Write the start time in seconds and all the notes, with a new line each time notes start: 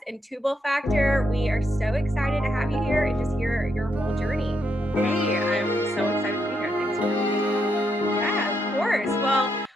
0.83 G#2 D#3 G#3 C4 F4
0.87 G#1 F4 G#4 D#5
2.23 G5 D#6
2.40 D#5 C6
2.56 A#5
2.73 C5 G#5
2.87 C4 F4 G4
2.92 F1 D#5
2.98 G#4
3.95 D#4
4.62 C4
4.94 G#2 G#3 C4 D#4 F4 G#4 C5 D#5 F5 C6
4.99 C5
5.64 F4 A#4
5.97 G#3 C4 D#4 F4 D#5
6.01 F4 G#4
6.68 F4
6.98 G#3 C4 D#4 F4 G4 G#4 C5 F5
7.70 F4
8.01 G#3 D#4 F4 G#4
8.05 C4 D#4 G#4
9.04 C#3 G#3 C#4 E4 G#4 A#4 E5 G#5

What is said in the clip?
and tubal factor. We are so excited to have you here and just hear your whole journey. Hey, I'm so excited to be here. Thanks for having me. Yeah, of course. Well,